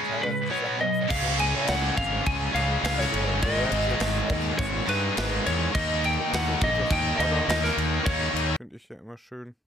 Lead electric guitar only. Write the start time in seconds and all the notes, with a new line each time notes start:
Already playing: G#4
0.23 B4
0.51 C#5
0.81 D#5
1.10 F5
1.40 G#5
1.69 F#5
1.97 F5
2.27 G#5
2.55 F5
2.85 F5
2.99 C#5
3.43 D#5
4.58 C#5
4.89 B4
5.18 B4
5.46 C#5
5.75 D#5
6.05 G5
6.34 F#5
6.64 D#5
6.92 G5
7.20 D#5
7.49 D#5
7.64 A#4
8.06 C#5